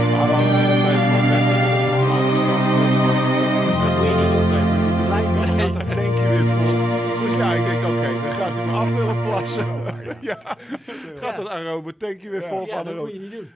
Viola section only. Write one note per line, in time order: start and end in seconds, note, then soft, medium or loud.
0.00 0.37 A#3 soft
0.00 2.00 D4 soft
0.41 3.82 G3 soft
2.04 3.83 D#4 soft
3.83 5.56 A3 soft
3.83 5.56 F4 soft
5.85 9.61 A#3 soft
5.85 9.62 F4 soft